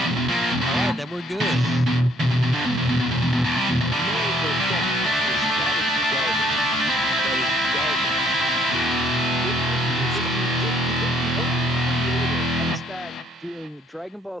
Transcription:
0.05 0.15 E2 medium
0.05 0.16 B2 medium
0.17 0.29 E2 medium
0.17 0.28 B2 medium
0.28 0.51 A#2 medium
0.28 0.51 F3 medium
0.28 0.51 A#3 loud
0.51 0.61 E2 medium
0.51 0.62 B2 medium
0.61 0.73 F2 loud
0.61 0.74 C3 loud
0.73 0.85 E2 medium
0.73 0.85 B2 loud
1.41 1.51 E2 loud
1.41 1.51 B2 loud
1.52 1.64 E2 medium
1.52 1.64 B2 medium
1.65 1.83 E2 medium
1.65 1.83 B2 medium
1.87 2.05 E2 medium
1.87 2.06 B2 medium
2.20 2.30 E2 medium
2.20 2.31 B2 medium
2.31 2.42 E2 medium
2.31 2.42 B2 medium
2.43 2.53 E2 medium
2.43 2.54 B2 medium
2.54 2.65 G2 medium
2.54 2.66 D3 loud
2.66 2.76 E2 medium
2.66 2.77 B2 medium
2.78 2.88 E2 medium
2.78 2.88 B2 medium
2.89 2.98 E2 medium
2.89 2.99 B2 medium
3.00 3.10 E2 medium
3.00 3.10 B2 medium
3.11 3.21 E2 medium
3.11 3.22 B2 medium
3.22 3.31 E2 medium
3.22 3.32 B2 medium
3.33 3.43 E2 medium
3.33 3.44 B2 medium
3.44 3.56 E2 loud
3.44 3.56 B2 loud
3.57 3.68 C3 medium
3.57 3.69 G3 loud
3.69 3.79 E2 medium
3.69 3.80 B2 medium
3.81 3.91 E2 medium
3.81 3.92 B2 medium
3.92 4.13 G2 medium
3.92 4.14 D3 loud
3.92 4.14 G3 loud
4.14 4.59 E2 medium
4.14 4.59 B2 loud
4.14 4.59 E3 loud
4.60 4.70 C3 loud
4.60 4.71 G3 loud
4.71 4.82 E2 loud
4.71 4.80 B2 loud
4.81 5.04 B2 medium
4.81 5.05 F#3 medium
4.81 5.04 B3 loud
5.04 5.11 A3 medium
5.04 5.12 D4 medium
5.11 5.19 A3 medium
5.11 5.20 D4 medium
5.20 5.27 A3 medium
5.20 5.28 D4 medium
5.27 5.34 A3 medium
5.27 5.36 D4 medium
5.34 5.42 A3 medium
5.34 5.44 D4 medium
5.42 5.49 A3 medium
5.42 5.50 D4 medium
5.50 5.57 A3 medium
5.50 5.58 D4 medium
5.57 5.65 A3 medium
5.57 5.66 D4 medium
5.65 5.72 A3 medium
5.65 5.74 D4 medium
5.72 5.80 A3 medium
5.72 5.82 D4 medium
5.80 5.88 A3 medium
5.80 5.89 D4 medium
5.89 5.96 A3 medium
5.89 5.97 D4 medium
5.97 6.03 A3 medium
5.97 6.03 D4 medium
6.03 6.11 A3 medium
6.03 6.11 D4 medium
6.12 6.18 A3 medium
6.12 6.20 D4 medium
6.19 6.26 A3 medium
6.19 6.27 D4 medium
6.27 6.34 A3 medium
6.27 6.35 D4 medium
6.34 6.41 A3 medium
6.34 6.43 D4 medium
6.42 6.49 A3 medium
6.42 6.50 D4 medium
6.50 6.57 A3 medium
6.50 6.58 D4 medium
6.57 6.64 A3 medium
6.57 6.64 D4 medium
6.64 6.72 A3 medium
6.64 6.72 D4 medium
6.72 6.79 A3 medium
6.72 6.81 D4 medium
6.80 6.87 A3 medium
6.80 6.89 D4 medium
6.89 6.96 C4 medium
6.89 6.97 E4 medium
6.97 7.04 C4 medium
6.97 7.04 E4 medium
7.04 7.12 C4 medium
7.04 7.12 E4 medium
7.12 7.18 C4 medium
7.12 7.20 E4 medium
7.19 7.26 C4 medium
7.19 7.27 E4 medium
7.27 7.34 C4 medium
7.27 7.34 E4 medium
7.34 7.42 C4 medium
7.34 7.42 E4 medium
7.42 7.49 C4 medium
7.42 7.50 E4 medium
7.50 7.57 C4 medium
7.50 7.58 E4 medium
7.57 7.64 C4 medium
7.57 7.65 E4 medium
7.65 7.72 C4 medium
7.65 7.73 E4 medium
7.73 7.79 C4 medium
7.73 7.80 E4 medium
7.80 7.87 C4 medium
7.80 7.88 E4 medium
7.88 7.95 C4 medium
7.88 7.95 E4 medium
7.95 8.03 C4 medium
7.95 8.03 E4 medium
8.04 8.10 C4 medium
8.04 8.11 E4 medium
8.10 8.18 C4 medium
8.10 8.18 E4 medium
8.19 8.25 C4 medium
8.19 8.26 E4 medium
8.26 8.33 C4 medium
8.26 8.33 E4 medium
8.34 8.40 C4 medium
8.34 8.41 E4 medium
8.41 8.49 C4 medium
8.41 8.49 E4 medium
8.49 8.56 C4 soft
8.49 8.57 E4 medium
8.56 8.63 C4 medium
8.56 8.64 E4 medium
8.64 8.71 C4 soft
8.64 8.72 E4 soft
8.71 12.70 E2 medium
8.71 12.72 B2 medium
8.71 12.74 E3 medium

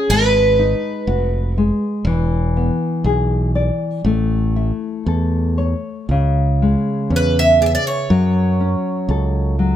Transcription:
0.00 0.12 G#4 medium
0.10 0.73 G#1 medium
0.10 1.56 G#3 medium
0.10 1.52 B4 medium
0.59 1.06 D#4 soft
1.07 1.71 F1 medium
1.07 1.54 F#4 medium
1.58 2.04 G#3 medium
2.05 2.69 E1 medium
2.05 4.01 E3 medium
2.57 3.04 B3 medium
3.04 3.69 B1 medium
3.04 3.53 G#4 medium
3.55 4.03 D5 medium
4.04 4.71 A1 medium
4.04 6.05 A3 medium
4.56 5.05 E4 soft
5.06 5.73 E2 medium
5.06 5.57 A4 soft
5.58 6.07 C#5 soft
6.09 6.75 C#2 medium
6.09 8.07 C#3 medium
6.62 7.10 G#3 soft
7.10 7.75 E2 medium
7.10 7.60 C#4 medium
7.16 7.37 B4 medium
7.39 7.61 E5 medium
7.61 8.09 G#4 soft
7.61 7.64 D5 medium
7.66 7.73 E5 medium
7.75 7.85 D5 medium
7.87 9.54 C#5 medium
8.10 8.74 F#2 medium
8.10 9.58 F#3 medium
8.60 9.08 C#4 soft
9.09 9.72 C#2 medium
9.09 9.57 A4 medium
9.59 9.76 F#3 medium

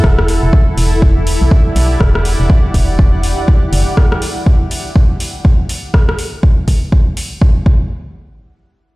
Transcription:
0.00 0.39 E1 loud
0.00 3.97 E4 medium
0.00 0.85 A4 medium
0.00 kick loud
0.00 cross-stick medium
0.19 3.73 D5 medium
0.19 cross-stick medium
0.28 open hi-hat medium
0.43 0.51 E1 medium
0.43 3.73 G4 medium
0.53 kick loud
0.78 1.38 E1 medium
0.78 open hi-hat loud
0.97 3.97 F#5 medium
1.02 kick loud
1.27 open hi-hat loud
1.42 1.50 B1 medium
1.51 kick loud
1.76 1.97 B1 medium
1.76 open hi-hat loud
2.01 2.36 E1 loud
2.01 kick loud
2.01 cross-stick medium
2.15 cross-stick medium
2.25 open hi-hat medium
2.40 2.48 E1 medium
2.50 kick loud
2.74 3.35 E1 medium
2.74 kick medium
2.74 open hi-hat medium
2.99 kick loud
3.23 open hi-hat medium
3.48 kick loud
3.73 3.85 F#1 medium
3.73 open hi-hat medium
3.97 kick loud
3.97 cross-stick medium
4.12 cross-stick medium
4.22 open hi-hat medium
4.46 kick loud
4.71 open hi-hat medium
4.96 kick loud
5.20 open hi-hat medium
5.45 kick loud
5.69 open hi-hat medium
5.94 kick loud
5.94 cross-stick medium
6.09 cross-stick medium
6.19 open hi-hat medium
6.43 kick loud
6.68 kick medium
6.68 open hi-hat medium
6.92 kick loud
7.17 open hi-hat medium
7.42 kick loud
7.66 kick loud

